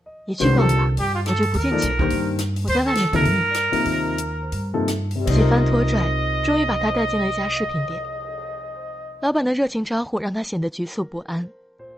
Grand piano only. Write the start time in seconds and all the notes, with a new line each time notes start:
0.40 D#3 G#3 C#4 F#4 B4
0.57 D3 G3 C4 F4 A#4
1.71 F3 A#3 D#4 A4 D5
2.00 D#3 A#3 D4 G4 C5
3.13 C3 F3 A#3 D#4 A4
3.72 C3 F3 A#3 D#4 A#4
4.74 C3 F3 A#3 D#4 A4
5.16 C3
5.20 G3
5.26 C4
5.31 D#4
5.35 F4
5.40 A#4